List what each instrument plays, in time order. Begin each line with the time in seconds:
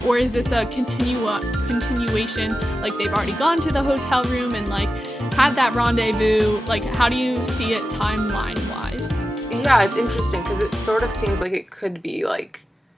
Already playing: string machine D#3 A3 F4
0.06 muted clean electric guitar stroke, closed hi-hat
0.18 analog synth bass F1, closed hi-hat
0.33 analog synth bass A1, analog polysynth A3 C4 D#4 G4, muted clean electric guitar stroke, closed hi-hat
0.45 analog synth bass A#1, string machine D3 A#3 A4, analog polysynth C4 D4 F4 A4, clean electric guitar F4 A4 D5, kick, closed hi-hat
0.60 muted clean electric guitar stroke
0.72 muted clean electric guitar stroke, closed hi-hat
0.87 analog synth bass A#2, clean electric guitar F4 A4 D5, closed hi-hat
0.99 analog synth bass A#2, muted clean electric guitar stroke, kick, snare, clap, closed hi-hat
1.14 clean electric guitar F4 A4 D5, closed hi-hat
1.26 analog polysynth C4 D4 F4 A4, clean electric guitar F4 A4 D5, synth bell D6, closed hi-hat
1.41 analog synth bass A#1, synth bell A6, muted clean electric guitar stroke, closed hi-hat
1.54 analog synth bass C2, synth bell F6, muted clean electric guitar stroke, kick, closed hi-hat
1.68 clean electric guitar F4 A4 F5, synth bell G6, closed hi-hat
1.80 analog synth bass A#1, clean electric guitar F4 A4 D5, synth bell A6, closed hi-hat
1.96 synth bell F6, muted clean electric guitar stroke, closed hi-hat
2.07 analog synth bass A#2, synth bell A6, muted clean electric guitar stroke, kick, snare, clap, closed hi-hat
2.22 muted clean electric guitar stroke, closed hi-hat
2.34 analog synth bass F1, string machine D#3 A3 F4, analog polysynth C4 D#4 G4 A4, synth bell G6, closed hi-hat
2.50 analog synth bass E1, synth bell F6, muted clean electric guitar stroke, closed hi-hat
2.61 analog synth bass F1, clean electric guitar F4 A4 D#5, kick, closed hi-hat
2.77 muted clean electric guitar stroke, closed hi-hat
2.89 synth bell D#6, muted clean electric guitar stroke, closed hi-hat
3.04 analog synth bass F2, clean electric guitar F4 A4 D#5, synth bell G6, closed hi-hat
3.15 analog synth bass F2, muted clean electric guitar stroke, kick, snare, clap, closed hi-hat
3.31 clean electric guitar F4 A4 D#5, closed hi-hat
3.42 analog polysynth C4 D#4 G4 A4, clean electric guitar F4 A4 D#5, synth bell F6, closed hi-hat
3.57 analog synth bass F1, synth bell D6, muted clean electric guitar stroke, closed hi-hat
3.70 analog synth bass G1, muted clean electric guitar stroke, kick, closed hi-hat
3.85 clean electric guitar F4 A4 F5
3.97 analog synth bass F1, clean electric guitar F4 A4 D#5, synth bell C6, closed hi-hat
4.12 synth bell F6, muted clean electric guitar stroke, closed hi-hat
4.24 analog synth bass F2, synth bell D6, kick, snare, clap, closed hi-hat
4.39 synth bell D#6, muted clean electric guitar stroke, closed hi-hat
4.50 analog synth bass F1, clean electric guitar F4 A4 D#5, closed hi-hat
4.66 analog synth bass A1, analog polysynth C4 D#4 G4 A4, muted clean electric guitar stroke, closed hi-hat
4.77 analog synth bass A#1, string machine D3 A#3 A4, analog polysynth C4 D4 F4 A4, clean electric guitar F4 A4 D5, kick, closed hi-hat
4.93 muted clean electric guitar stroke
5.05 muted clean electric guitar stroke, closed hi-hat
5.20 analog synth bass A#2, clean electric guitar F4 A4 D5, closed hi-hat
5.31 analog synth bass A#2, synth bell G6, muted clean electric guitar stroke, kick, snare, clap, closed hi-hat
5.47 clean electric guitar F4 A4 D5, synth bell F6, closed hi-hat
5.58 analog polysynth C4 D4 F4 A4, clean electric guitar F4 A4 D5, synth bell D6, closed hi-hat
5.73 analog synth bass A#1, muted clean electric guitar stroke, closed hi-hat
5.85 analog synth bass C2, synth bell F6, muted clean electric guitar stroke, kick, closed hi-hat
6.01 clean electric guitar F4 A4 F5, synth bell A#5, closed hi-hat
6.13 analog synth bass A#1, clean electric guitar F4 A4 D5, synth bell A5, closed hi-hat
6.28 muted clean electric guitar stroke, closed hi-hat
6.40 analog synth bass A#2, muted clean electric guitar stroke, kick, snare, clap, closed hi-hat
6.55 muted clean electric guitar stroke, closed hi-hat
6.66 analog synth bass F1, string machine D#3 A3 F4, analog polysynth C4 D#4 G4 A4, closed hi-hat
6.82 analog synth bass E1, muted clean electric guitar stroke, closed hi-hat
6.94 analog synth bass F1, clean electric guitar F4 A4 D#5, kick, closed hi-hat
7.09 muted clean electric guitar stroke
7.21 muted clean electric guitar stroke, closed hi-hat
7.36 analog synth bass F2, clean electric guitar F4 A4 D#5, closed hi-hat
7.48 analog synth bass F2, synth bell F6, kick, snare, clap, closed hi-hat
7.63 clean electric guitar F4 A4 D#5, synth bell D#6, closed hi-hat
7.74 analog polysynth C4 D#4 G4 G#4, clean electric guitar F4 A4 D#5, synth bell D6, closed hi-hat
7.82 analog polysynth A4
7.90 analog synth bass F1, muted clean electric guitar stroke, closed hi-hat
8.02 analog synth bass G1, synth bell D#6, muted clean electric guitar stroke, kick, closed hi-hat
8.17 clean electric guitar F4 A4 F5, synth bell F6, closed hi-hat
8.29 analog synth bass F1, clean electric guitar F4 A4 D#5, synth bell G6, closed hi-hat
8.44 muted clean electric guitar stroke, closed hi-hat
8.56 analog synth bass F2, muted clean electric guitar stroke, kick, snare, clap, closed hi-hat
8.71 muted clean electric guitar stroke, closed hi-hat
8.83 analog synth bass F1, closed hi-hat
8.98 analog synth bass A1, analog polysynth C4 D#4 G4 A4, muted clean electric guitar stroke, closed hi-hat
9.09 analog synth bass A#1, string machine D3 A#3 A4, analog polysynth C4 D4 F4 A4, clean electric guitar F4 A4 D5, kick, closed hi-hat
9.25 muted clean electric guitar stroke
9.37 muted clean electric guitar stroke, closed hi-hat
9.52 analog synth bass A#2, clean electric guitar F4 A4 D5, closed hi-hat
9.64 analog synth bass A#2, synth bell G6, kick, snare, clap, closed hi-hat
9.79 clean electric guitar F4 A4 D5, synth bell F6, closed hi-hat
9.91 analog polysynth C4 D4 F4 A4, clean electric guitar F4 A4 D5, synth bell D6, closed hi-hat
10.06 analog synth bass A#1, muted clean electric guitar stroke, closed hi-hat
10.18 analog synth bass C2, synth bell C6, muted clean electric guitar stroke, kick, closed hi-hat
10.33 clean electric guitar F4 A4 F5, synth bell A#5, closed hi-hat
10.45 analog synth bass A#1, clean electric guitar F4 A4 D5, synth bell D6, closed hi-hat
10.60 muted clean electric guitar stroke, closed hi-hat
10.72 analog synth bass A#2, muted clean electric guitar stroke, kick, snare, clap, closed hi-hat
10.87 muted clean electric guitar stroke, closed hi-hat
10.99 analog synth bass F1, string machine D#3 A3 F4, analog polysynth C4 D#4 G4 A4, clean electric guitar F4 A4 D#5, closed hi-hat
11.14 analog synth bass E1, clean electric guitar F4 A4 D#5, closed hi-hat
11.26 analog synth bass F1, clean electric guitar F4 A4 D#5, kick, closed hi-hat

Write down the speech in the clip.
Or is this a continua continuation like they've already gone to the hotel room and like had that rendezvous like how do you see it timeline wise Yeah, it's interesting because it sort of seems like it could be like